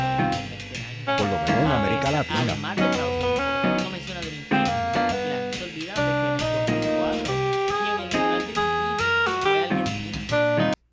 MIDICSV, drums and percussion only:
0, 0, Header, 1, 2, 480
1, 0, Start_track
1, 0, Key_signature, -3, "major"
1, 0, Tempo, 433213
1, 847, Time_signature, 4, 2, 24, 8
1, 11899, End_track
2, 0, Start_track
2, 0, Title_t, "Drums"
2, 356, Note_on_c, 9, 44, 58
2, 356, Note_on_c, 9, 51, 61
2, 357, Note_on_c, 9, 36, 23
2, 467, Note_off_c, 9, 44, 0
2, 467, Note_off_c, 9, 51, 0
2, 468, Note_off_c, 9, 36, 0
2, 659, Note_on_c, 9, 51, 42
2, 770, Note_off_c, 9, 51, 0
2, 825, Note_on_c, 9, 51, 54
2, 834, Note_on_c, 9, 36, 21
2, 935, Note_off_c, 9, 51, 0
2, 945, Note_off_c, 9, 36, 0
2, 1304, Note_on_c, 9, 44, 62
2, 1304, Note_on_c, 9, 51, 67
2, 1313, Note_on_c, 9, 36, 23
2, 1414, Note_off_c, 9, 44, 0
2, 1414, Note_off_c, 9, 51, 0
2, 1424, Note_off_c, 9, 36, 0
2, 1624, Note_on_c, 9, 51, 65
2, 1734, Note_off_c, 9, 51, 0
2, 1795, Note_on_c, 9, 36, 26
2, 1906, Note_off_c, 9, 36, 0
2, 2276, Note_on_c, 9, 36, 20
2, 2276, Note_on_c, 9, 44, 57
2, 2276, Note_on_c, 9, 51, 62
2, 2387, Note_off_c, 9, 36, 0
2, 2387, Note_off_c, 9, 44, 0
2, 2387, Note_off_c, 9, 51, 0
2, 2592, Note_on_c, 9, 38, 50
2, 2703, Note_off_c, 9, 38, 0
2, 2755, Note_on_c, 9, 51, 57
2, 2759, Note_on_c, 9, 36, 20
2, 2866, Note_off_c, 9, 51, 0
2, 2869, Note_off_c, 9, 36, 0
2, 3075, Note_on_c, 9, 51, 43
2, 3185, Note_off_c, 9, 51, 0
2, 3238, Note_on_c, 9, 44, 61
2, 3238, Note_on_c, 9, 51, 68
2, 3240, Note_on_c, 9, 36, 23
2, 3348, Note_off_c, 9, 44, 0
2, 3348, Note_off_c, 9, 51, 0
2, 3351, Note_off_c, 9, 36, 0
2, 3550, Note_on_c, 9, 51, 43
2, 3661, Note_off_c, 9, 51, 0
2, 3720, Note_on_c, 9, 36, 23
2, 3720, Note_on_c, 9, 51, 54
2, 3831, Note_off_c, 9, 36, 0
2, 3831, Note_off_c, 9, 51, 0
2, 4191, Note_on_c, 9, 44, 47
2, 4191, Note_on_c, 9, 51, 66
2, 4199, Note_on_c, 9, 36, 21
2, 4301, Note_off_c, 9, 44, 0
2, 4301, Note_off_c, 9, 51, 0
2, 4310, Note_off_c, 9, 36, 0
2, 4509, Note_on_c, 9, 51, 41
2, 4619, Note_off_c, 9, 51, 0
2, 4677, Note_on_c, 9, 51, 56
2, 4679, Note_on_c, 9, 36, 22
2, 4788, Note_off_c, 9, 51, 0
2, 4790, Note_off_c, 9, 36, 0
2, 5154, Note_on_c, 9, 44, 58
2, 5154, Note_on_c, 9, 51, 68
2, 5158, Note_on_c, 9, 36, 26
2, 5265, Note_off_c, 9, 44, 0
2, 5265, Note_off_c, 9, 51, 0
2, 5269, Note_off_c, 9, 36, 0
2, 5465, Note_on_c, 9, 51, 45
2, 5576, Note_off_c, 9, 51, 0
2, 5638, Note_on_c, 9, 51, 57
2, 5639, Note_on_c, 9, 36, 24
2, 5748, Note_off_c, 9, 51, 0
2, 5750, Note_off_c, 9, 36, 0
2, 6119, Note_on_c, 9, 36, 23
2, 6120, Note_on_c, 9, 44, 53
2, 6120, Note_on_c, 9, 51, 61
2, 6230, Note_off_c, 9, 36, 0
2, 6230, Note_off_c, 9, 44, 0
2, 6230, Note_off_c, 9, 51, 0
2, 6430, Note_on_c, 9, 51, 43
2, 6541, Note_off_c, 9, 51, 0
2, 6598, Note_on_c, 9, 51, 60
2, 6599, Note_on_c, 9, 36, 24
2, 6709, Note_off_c, 9, 51, 0
2, 6710, Note_off_c, 9, 36, 0
2, 7076, Note_on_c, 9, 44, 62
2, 7076, Note_on_c, 9, 51, 71
2, 7079, Note_on_c, 9, 36, 23
2, 7187, Note_off_c, 9, 44, 0
2, 7187, Note_off_c, 9, 51, 0
2, 7190, Note_off_c, 9, 36, 0
2, 7391, Note_on_c, 9, 51, 47
2, 7502, Note_off_c, 9, 51, 0
2, 7557, Note_on_c, 9, 51, 56
2, 7560, Note_on_c, 9, 36, 21
2, 7668, Note_off_c, 9, 51, 0
2, 7670, Note_off_c, 9, 36, 0
2, 7880, Note_on_c, 9, 38, 33
2, 7991, Note_off_c, 9, 38, 0
2, 8032, Note_on_c, 9, 44, 51
2, 8032, Note_on_c, 9, 51, 66
2, 8038, Note_on_c, 9, 36, 22
2, 8143, Note_off_c, 9, 44, 0
2, 8143, Note_off_c, 9, 51, 0
2, 8149, Note_off_c, 9, 36, 0
2, 8339, Note_on_c, 9, 51, 47
2, 8449, Note_off_c, 9, 51, 0
2, 8506, Note_on_c, 9, 51, 57
2, 8515, Note_on_c, 9, 36, 24
2, 8617, Note_off_c, 9, 51, 0
2, 8626, Note_off_c, 9, 36, 0
2, 8986, Note_on_c, 9, 44, 62
2, 8986, Note_on_c, 9, 51, 72
2, 8994, Note_on_c, 9, 36, 23
2, 9097, Note_off_c, 9, 44, 0
2, 9097, Note_off_c, 9, 51, 0
2, 9105, Note_off_c, 9, 36, 0
2, 9304, Note_on_c, 9, 51, 45
2, 9414, Note_off_c, 9, 51, 0
2, 9472, Note_on_c, 9, 51, 63
2, 9476, Note_on_c, 9, 36, 25
2, 9582, Note_off_c, 9, 51, 0
2, 9587, Note_off_c, 9, 36, 0
2, 9953, Note_on_c, 9, 44, 51
2, 9953, Note_on_c, 9, 51, 60
2, 9957, Note_on_c, 9, 36, 24
2, 10064, Note_off_c, 9, 44, 0
2, 10064, Note_off_c, 9, 51, 0
2, 10068, Note_off_c, 9, 36, 0
2, 10262, Note_on_c, 9, 51, 43
2, 10266, Note_on_c, 9, 38, 33
2, 10373, Note_off_c, 9, 51, 0
2, 10377, Note_off_c, 9, 38, 0
2, 10428, Note_on_c, 9, 51, 52
2, 10436, Note_on_c, 9, 36, 24
2, 10539, Note_off_c, 9, 51, 0
2, 10547, Note_off_c, 9, 36, 0
2, 10920, Note_on_c, 9, 36, 26
2, 10921, Note_on_c, 9, 44, 64
2, 10921, Note_on_c, 9, 51, 67
2, 11031, Note_off_c, 9, 36, 0
2, 11032, Note_off_c, 9, 44, 0
2, 11032, Note_off_c, 9, 51, 0
2, 11227, Note_on_c, 9, 51, 47
2, 11233, Note_on_c, 9, 36, 67
2, 11338, Note_off_c, 9, 51, 0
2, 11343, Note_off_c, 9, 36, 0
2, 11398, Note_on_c, 9, 51, 58
2, 11401, Note_on_c, 9, 36, 19
2, 11509, Note_off_c, 9, 51, 0
2, 11511, Note_off_c, 9, 36, 0
2, 11899, End_track
0, 0, End_of_file